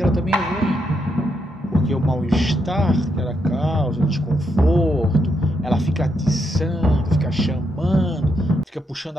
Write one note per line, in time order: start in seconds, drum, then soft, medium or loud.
0.04 taiko medium
0.04 taiko low-mid medium
0.04 taiko mid medium
0.04 taiko high medium
0.33 taiko rim medium
0.51 taiko high soft
0.62 taiko high medium
0.89 taiko low-mid medium
0.89 taiko mid medium
1.07 taiko high medium
1.18 taiko high medium
1.64 taiko high soft
1.75 taiko low-mid medium
1.75 taiko mid medium
1.75 taiko high medium
1.92 taiko high medium
2.04 taiko low-mid medium
2.04 taiko mid medium
2.21 taiko high soft
2.32 taiko medium
2.32 taiko high medium
2.49 taiko low-mid medium
2.49 taiko mid medium
2.78 taiko low-mid medium
2.78 taiko mid medium
2.78 taiko high medium
2.89 taiko low-mid medium
2.89 taiko mid medium
2.89 taiko high medium
3.16 taiko low-mid medium
3.16 taiko mid medium
3.45 taiko low-mid medium
3.45 taiko mid medium
3.45 taiko high medium
3.63 taiko low-mid medium
3.63 taiko mid medium
3.74 taiko low-mid medium
3.74 taiko mid medium
3.90 taiko high medium
4.01 taiko low-mid medium
4.01 taiko mid loud
4.01 taiko high medium
4.30 taiko low-mid medium
4.30 taiko mid medium
4.47 taiko high soft
4.58 taiko loud
4.58 taiko high medium
4.75 taiko low-mid medium
4.75 taiko mid medium
5.03 taiko low-mid medium
5.03 taiko mid medium
5.03 taiko high soft
5.14 taiko low-mid medium
5.14 taiko mid medium
5.14 taiko high medium
5.42 taiko low-mid medium
5.42 taiko mid medium
5.60 taiko high soft
5.71 taiko low-mid medium
5.71 taiko mid medium
5.71 taiko high medium
5.87 taiko low-mid medium
5.87 taiko mid medium
5.99 taiko low-mid medium
5.99 taiko mid medium
6.16 taiko high soft
6.27 taiko low-mid medium
6.27 taiko mid medium
6.27 taiko high medium
6.55 taiko low-mid medium
6.55 taiko mid medium
6.72 taiko high soft
6.83 taiko loud
6.83 taiko low-mid medium
6.83 taiko mid medium
6.83 taiko high soft
7.11 taiko low-mid medium
7.11 taiko mid loud
7.27 taiko high soft
7.39 taiko low-mid medium
7.39 taiko mid medium
7.39 taiko high medium
7.83 taiko low-mid medium
7.83 taiko mid medium
7.83 taiko high soft
7.94 taiko low-mid medium
7.94 taiko mid medium
7.94 taiko high medium
8.22 taiko medium
8.22 taiko low-mid medium
8.22 taiko mid medium
8.38 taiko low-mid medium
8.38 taiko mid medium
8.38 taiko high soft
8.50 taiko low-mid medium
8.50 taiko mid medium
8.50 taiko high medium